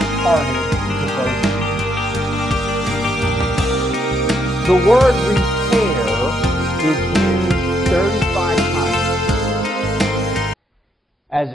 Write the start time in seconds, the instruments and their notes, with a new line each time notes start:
Already playing: clean electric guitar G#3 D#4 A#4, ambient pad A#4 G#5 C6 D#6
0.00 fingered electric bass G#1, clean electric guitar G#3 C4 D#4 A#4, snare, closed hi-hat
0.18 clean electric guitar A#4
0.35 fingered electric bass F1, clean electric guitar D#4 A#4, closed hi-hat
0.40 clean electric guitar C4
0.55 clean electric guitar A#4
0.71 fingered electric bass G1, clean electric guitar G2 D#3 G3 A#3 D4, ambient pad A#4 G5 D6, kick, closed hi-hat
0.75 clean electric guitar G4
0.90 clean electric guitar D4
1.06 clean electric guitar D4 G4, closed hi-hat
1.10 clean electric guitar G3 A#3
1.25 fingered electric bass G1, clean electric guitar D4
1.42 fingered electric bass G1, clean electric guitar G2 D#3 G3 A#3 D4 G4, snare, closed hi-hat
1.61 clean electric guitar G4
1.78 fingered electric bass G1, clean electric guitar D4 G4, closed hi-hat
1.82 clean electric guitar G3 A#3
1.97 clean electric guitar G4
2.14 fingered electric bass G1, clean electric guitar G2 G3 A#3, closed hi-hat
2.18 clean electric guitar D4 G4
2.33 clean electric guitar D4
2.51 fingered electric bass G1, clean electric guitar A#3 D4 G4, kick, closed hi-hat
2.56 clean electric guitar G3
2.69 clean electric guitar D4
2.86 fingered electric bass G1, clean electric guitar G2 D#3 G3 A#3 D4 G4, closed hi-hat, high tom
3.04 clean electric guitar G4, mid tom
3.22 fingered electric bass A#1, clean electric guitar D4 G4, closed hi-hat, mid tom
3.26 clean electric guitar G3 A#3
3.40 clean electric guitar G4, floor tom
3.57 fingered electric bass C2, clean electric guitar C3 G3 A#3 D#4, ambient pad A#4 G5 C6 D#6, kick, closed hi-hat, crash
3.62 clean electric guitar G4
3.94 clean electric guitar D#4 G4, closed hi-hat
3.99 clean electric guitar A#3
4.11 fingered electric bass C2
4.29 fingered electric bass C2, clean electric guitar G3 A#3, snare, closed hi-hat, tambourine
4.33 clean electric guitar D#4 G4
4.64 fingered electric bass C2, clean electric guitar D#4 G4, closed hi-hat
4.69 clean electric guitar A#3
5.00 fingered electric bass C2, clean electric guitar C3 G3 A#3 D#4 G4, kick, closed hi-hat
5.35 fingered electric bass C2, clean electric guitar D#4 G4 A#4, kick, closed hi-hat
5.41 clean electric guitar A#3
5.71 fingered electric bass C2, clean electric guitar G3 A#3 D#4, snare, closed hi-hat, tambourine
5.77 clean electric guitar G4
6.07 fingered electric bass G1, clean electric guitar D#4 G4 A#4, closed hi-hat
6.12 clean electric guitar A#3
6.43 fingered electric bass F1, clean electric guitar F3 C4 F4, ambient pad A4 C5 F5, kick, closed hi-hat
6.47 clean electric guitar A4
6.78 clean electric guitar F4 A4, closed hi-hat
6.84 clean electric guitar C4
6.98 fingered electric bass F1
7.15 fingered electric bass F1, clean electric guitar F3 C4 F4, snare, closed hi-hat, tambourine
7.20 clean electric guitar A4
7.50 fingered electric bass F1, clean electric guitar F4 A4, kick, closed hi-hat
7.56 clean electric guitar C4
7.86 fingered electric bass F1, clean electric guitar F3 C4 F4 A4, kick, closed hi-hat
8.21 fingered electric bass F1, clean electric guitar F4 A4, kick, closed hi-hat
8.27 clean electric guitar C4
8.56 fingered electric bass F1, clean electric guitar F3 C4 F4, snare, closed hi-hat, tambourine
8.61 clean electric guitar A4
8.92 fingered electric bass F1, clean electric guitar F4 A4, closed hi-hat
8.97 clean electric guitar C4
9.27 fingered electric bass G#1, clean electric guitar G#3 C4 D#4, ambient pad A#4 D#5 G#5, kick, closed hi-hat
9.32 clean electric guitar A#4
9.63 clean electric guitar D#4 A#4, closed hi-hat
9.68 clean electric guitar C4
9.83 fingered electric bass G#1
9.99 fingered electric bass G#1, clean electric guitar G#3 C4 D#4, snare, closed hi-hat, tambourine
10.05 clean electric guitar A#4
10.34 fingered electric bass G#1, clean electric guitar D#4 A#4, closed hi-hat
10.40 clean electric guitar C4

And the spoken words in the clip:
hearted devotion. The word repair is used 35 times as